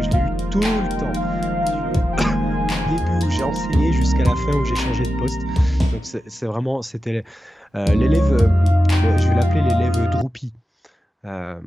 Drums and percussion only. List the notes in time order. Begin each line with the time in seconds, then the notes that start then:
0.11 kick, closed hi-hat
0.39 closed hi-hat
0.63 clap, closed hi-hat
0.91 closed hi-hat
1.14 closed hi-hat
1.43 closed hi-hat
1.67 closed hi-hat
1.94 kick, closed hi-hat
2.19 closed hi-hat
2.70 clap, closed hi-hat
2.98 closed hi-hat
3.21 closed hi-hat, open hi-hat
3.39 closed hi-hat
3.56 closed hi-hat
3.73 kick, closed hi-hat
4.01 closed hi-hat
4.25 kick, closed hi-hat
4.53 closed hi-hat
4.76 clap, closed hi-hat
5.05 closed hi-hat
5.28 closed hi-hat
5.56 kick, closed hi-hat
5.80 kick, snare
7.87 kick, closed hi-hat
8.15 closed hi-hat
8.39 kick, closed hi-hat
8.66 closed hi-hat
8.90 clap, closed hi-hat
9.18 closed hi-hat
9.42 closed hi-hat
9.70 closed hi-hat
9.94 closed hi-hat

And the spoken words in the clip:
je l'ai eu tout le temps. Du, du début où j'ai enseigné jusqu'à la fin où j'ai changé de poste. Donc c'est vraiment, c'était euh, l'élève, euh, je vais l'appeler l'élève Droupi.